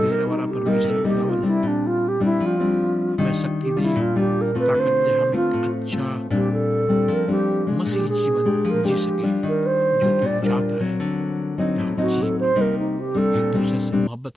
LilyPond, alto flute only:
\new Staff \with { instrumentName = "Alto flute" } { \time 4/4 \key bes \major \tempo 4 = 154 bes'8 ees'8 g'8 bes'8 a'8 g'8 f'8 e'8 | d'8 f'8 g'8 e'8 f'2 | r4 g'8 e'8 f'8 g'8 bes'8 ces''8 | c''4. f'4 r4. |
g'8 a'4. bes'8 g'4 r8 | g'8 aes'4. bes'8 g'4 r8 | bes'8 c''4. d''8 bes'4 r8 | r2 r8 fis'8 a'8 c''8 |
bes'8 ees'8 g'8 a'4 r4. | }